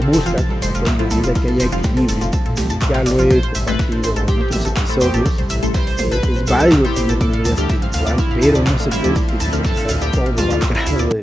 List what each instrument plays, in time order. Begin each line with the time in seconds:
Already playing: synth drone A2, synth stab F3 C4 F4, string section F3 A3 C4
0.02 synth arpeggio sound A4 A5, closed hi-hat
0.13 detuned saw bass F1, synth arpeggio sound A4 A5, snare, open hi-hat, ride, shaker
0.26 detuned saw bass F1, synth arpeggio sound F4 F5, closed hi-hat, shaker
0.38 synth arpeggio sound A5 A6, kick, closed hi-hat, mid tom, ride, shaker
0.50 synth arpeggio sound A4 A5
0.62 detuned saw bass F1, synth arpeggio sound C5 C6, open hi-hat, ride, shaker
0.75 detuned saw bass F1, synth arpeggio sound F4 F5, closed hi-hat, shaker
0.86 synth arpeggio sound E4 E5, kick, snare, clap, closed hi-hat, ride, shaker
0.99 synth stab F3 C4 F4, synth arpeggio sound A4 A5, closed hi-hat
1.11 detuned saw bass C2, synth arpeggio sound A4 A5, mid tom, open hi-hat, ride, shaker
1.24 detuned saw bass F1, synth arpeggio sound F4 F5, closed hi-hat, ride, shaker
1.35 synth arpeggio sound F4 F5, kick, closed hi-hat, open hi-hat, shaker
1.48 synth arpeggio sound A4 A5, closed hi-hat
1.60 detuned saw bass F1, synth arpeggio sound C5 C6, open hi-hat, ride, shaker
1.72 detuned saw bass F1, synth stab F3 C4 F4, synth arpeggio sound F4 F5, closed hi-hat, shaker
1.83 synth arpeggio sound G4 G5, kick, snare, closed hi-hat, mid tom, ride, shaker
1.97 synth arpeggio sound A4 A5, open hi-hat, ride
2.08 detuned saw bass F1, synth arpeggio sound A4 A5, open hi-hat, ride, shaker
2.21 detuned saw bass F1, synth arpeggio sound F4 F5, closed hi-hat, shaker
2.33 synth arpeggio sound A5 A6, kick, closed hi-hat, ride, shaker
2.46 synth arpeggio sound A4 A5, closed hi-hat
2.57 detuned saw bass C2, synth arpeggio sound G4 G5, snare, mid tom, open hi-hat, ride, shaker
2.70 detuned saw bass F2, synth arpeggio sound A5 A6, closed hi-hat, ride, shaker
2.81 synth arpeggio sound F4 F5, kick, clap, closed hi-hat, ride, shaker
2.94 synth stab F3 C4 F4, synth arpeggio sound F5 F6, snare, closed hi-hat, ride
3.06 detuned saw bass A1, synth arpeggio sound D5 D6, snare, open hi-hat, ride, shaker
3.19 detuned saw bass A1, synth arpeggio sound F4 F5, closed hi-hat, shaker
3.30 synth drone A2, string section C3, synth arpeggio sound A4 A5, analog polysynth C5, synth bell C5, kick, closed hi-hat, ride, shaker
3.43 synth arpeggio sound C5 C6, closed hi-hat, ride
3.55 detuned saw bass A1, synth arpeggio sound E5 E6, open hi-hat, ride, shaker
3.67 detuned saw bass A1, synth stab A3 E4 A4, analog polysynth B4, synth bell B4, synth arpeggio sound C6, snare, closed hi-hat, shaker
3.79 synth arpeggio sound B4 B5, kick, snare, closed hi-hat, mid tom, ride, shaker
3.92 synth arpeggio sound C5 C6, closed hi-hat
4.03 detuned saw bass A1, synth arpeggio sound C5 C6, snare, open hi-hat, ride, shaker
4.16 detuned saw bass A1, synth arpeggio sound A4 A5, closed hi-hat, shaker
4.28 synth bell G4, analog polysynth G4, synth arpeggio sound C6, kick, closed hi-hat, ride, shaker
4.41 synth arpeggio sound C5 C6
4.52 detuned saw bass A1, synth arpeggio sound E5 E6, mid tom, open hi-hat, ride, shaker
4.65 detuned saw bass A1, synth arpeggio sound A4 A5, closed hi-hat, shaker
4.77 synth arpeggio sound G4 G5, kick, snare, clap, closed hi-hat, ride, shaker
4.89 synth stab A3 E4 A4, synth arpeggio sound C5 C6, closed hi-hat
5.01 detuned saw bass E2, analog polysynth G4, synth bell G4, synth arpeggio sound C5 C6, open hi-hat, ride, shaker
5.14 detuned saw bass A1, synth arpeggio sound A4 A5, closed hi-hat, ride, shaker
5.26 string section G3, synth arpeggio sound A4 A5, kick, closed hi-hat, mid tom, open hi-hat, shaker
5.38 synth arpeggio sound C5 C6, closed hi-hat
5.50 detuned saw bass A1, synth arpeggio sound E5 E6, open hi-hat, ride, shaker
5.63 detuned saw bass A1, synth stab A3 E4 A4, synth arpeggio sound C6, closed hi-hat, shaker
5.74 synth arpeggio sound B4 B5, synth bell C5, analog polysynth C5, kick, snare, closed hi-hat, ride, shaker
5.87 synth arpeggio sound C5 C6, open hi-hat, ride
5.98 detuned saw bass A1, synth arpeggio sound C5 C6, mid tom, open hi-hat, ride, shaker
6.11 detuned saw bass A1, synth arpeggio sound A4 A5, analog polysynth B4, synth bell B4, closed hi-hat, shaker
6.23 synth arpeggio sound C6, kick, closed hi-hat, ride, shaker
6.36 synth arpeggio sound C5 C6
6.47 detuned saw bass C2, synth bell A4, analog polysynth A4, synth arpeggio sound E5 E6, open hi-hat, ride, shaker
6.60 detuned saw bass C2, synth arpeggio sound A4 A5, closed hi-hat, shaker
6.72 synth arpeggio sound G4 G5, kick, snare, clap, closed hi-hat, mid tom, ride, shaker
6.84 synth stab A3 E4 A4, analog polysynth G4, synth bell G4, synth arpeggio sound C5 C6, closed hi-hat
6.96 detuned saw bass A1, synth arpeggio sound C5 C6, open hi-hat, ride, shaker
7.09 detuned saw bass A1, synth arpeggio sound A4 A5, snare, closed hi-hat, shaker
7.21 string section D3 F3 A3 C4 E4, synth bell A4, analog polysynth A4, synth arpeggio sound D5 D6, kick, closed hi-hat, ride, shaker
7.33 synth arpeggio sound F5 F6, closed hi-hat, ride
7.45 detuned saw bass D2, synth arpeggio sound A5 A6, mid tom, open hi-hat, ride, shaker
7.57 detuned saw bass D2, synth stab D3 A3 D4, analog polysynth G4, synth bell G4, synth arpeggio sound F6, snare, closed hi-hat, shaker
7.69 synth arpeggio sound E5 E6, kick, snare, closed hi-hat, ride, shaker
7.82 synth arpeggio sound F5 F6, closed hi-hat
7.93 detuned saw bass D2, synth arpeggio sound F5 F6, snare, open hi-hat, ride, shaker
8.06 detuned saw bass D2, synth arpeggio sound D5 D6, closed hi-hat, shaker
8.18 synth bell E4, analog polysynth E4, synth arpeggio sound F6, kick, closed hi-hat, mid tom, ride, shaker
8.31 synth arpeggio sound F5 F6
8.42 detuned saw bass D2, synth arpeggio sound A5 A6, open hi-hat, ride, shaker
8.55 detuned saw bass D2, synth arpeggio sound D5 D6, closed hi-hat, shaker
8.66 synth arpeggio sound C5 C6, kick, snare, clap, closed hi-hat, ride, shaker
8.80 synth stab D3 A3 D4, synth arpeggio sound F5 F6, closed hi-hat
8.91 detuned saw bass A1, analog polysynth E4, synth bell E4, synth arpeggio sound F5 F6, mid tom, open hi-hat, ride, shaker
9.04 detuned saw bass D2, synth arpeggio sound D5 D6, closed hi-hat, ride, shaker
9.16 synth arpeggio sound D5 D6, kick, closed hi-hat, open hi-hat, shaker
9.28 synth arpeggio sound F5 F6, closed hi-hat
9.40 detuned saw bass D2, synth arpeggio sound A5 A6, open hi-hat, ride, shaker
9.53 detuned saw bass D2, synth stab D3 A3 D4, synth arpeggio sound F6, closed hi-hat, shaker
9.64 synth bell A4, analog polysynth A4, synth arpeggio sound E5 E6, kick, snare, closed hi-hat, mid tom, ride, shaker
9.77 synth arpeggio sound F5 F6, open hi-hat, ride
9.89 detuned saw bass D2, synth arpeggio sound F5 F6, open hi-hat, ride, shaker
10.01 detuned saw bass D2, analog polysynth G4, synth bell G4, synth arpeggio sound D5 D6, closed hi-hat, shaker
10.13 synth arpeggio sound F6, kick, closed hi-hat, ride, shaker
10.26 synth arpeggio sound F5 F6, closed hi-hat
10.38 detuned saw bass D2, synth bell F4, analog polysynth F4, synth arpeggio sound A5 A6, mid tom, open hi-hat, ride, shaker
10.50 detuned saw bass D2, synth arpeggio sound D5 D6, closed hi-hat, shaker
10.62 synth arpeggio sound C5 C6, kick, snare, clap, closed hi-hat, ride, shaker
10.75 synth bell E4, analog polysynth E4, synth arpeggio sound F5 F6, closed hi-hat
10.86 detuned saw bass D2, synth arpeggio sound F5 F6, open hi-hat, ride, shaker
10.99 detuned saw bass D2, synth arpeggio sound D5 D6, snare, closed hi-hat, shaker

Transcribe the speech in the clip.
busca, como todo en la vida, que haya equilibrio. Ya lo he compartido en otros episodios. Eh, es válido tener una vida espiritual, pero no se puede espiritualizar todo al grado de